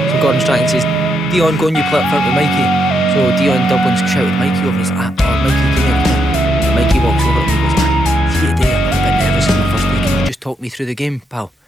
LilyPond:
<<
  \new Staff \with { instrumentName = "Analog synth lead" } { \time 6/8 \key cis \dorian \tempo 4. = 70 dis''2 r4 | fis''8 gis''8 fis''4 dis''8 dis''8 | fis''2 r4 | e''8 gis''8 fis''4 e''8 e''8 |
gis''8 b''8 ais''4 gis''8 gis''8 | dis''8 fis''8 e''8 dis''4 cis''8 | }
  \new Staff \with { instrumentName = "Distorted electric guitar" } { \time 6/8 \key cis \dorian <e gis cis' gis'>2. | <ais cis' fis'>2.~ | <ais cis' fis'>2. | <e gis cis' gis'>2.~ |
<e gis cis' gis'>2. | <ais cis' fis'>2. | }
  \new Staff \with { instrumentName = "Overdriven electric guitar" } { \clef bass \time 6/8 \key cis \dorian <cis e gis cis' e'>2. | <fis, cis fis ais cis' fis'>2.~ | <fis, cis fis ais cis' fis'>2. | <cis e gis cis' e'>2.~ |
<cis e gis cis' e'>2. | <fis, cis e ais cis' fis'>2. | }
  \new Staff \with { instrumentName = "Picked electric bass" } { \clef bass \time 6/8 \key cis \dorian r2. | r2. | r2. | cis,8 cis,8 cis,8 cis,8 cis,8 cis,8 |
cis,4 cis,8 cis,8 cis,8 e,8 | fis,,8 fis,,8 fis,,8 fis,,8 fis,,8 fis,,8 | }
  \new DrumStaff \with { instrumentName = "Drums" } \drummode { \time 6/8 r4. r4. | r4. r4. | r4. r4. | <hh bd>8 hh8 hh8 <hh sn>8 hh8 hh8 |
<hh bd>8 hh8 hh8 <hh sn>8 hh8 hh8 | <hh bd>8 hh8 hh8 <hh sn>8 hh8 hh8 | }
>>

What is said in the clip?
So Gordon Strachan says, Dion, go and you play up front with Mikey. So Dion Dublin's shouted Mikey over he's like, "Ah, oh Mikey, come here, come here. And Mikey walks over to him and he goes, ah, see today, I'm a bit nervous, it's my first day. Can you just talk me through the game, pal?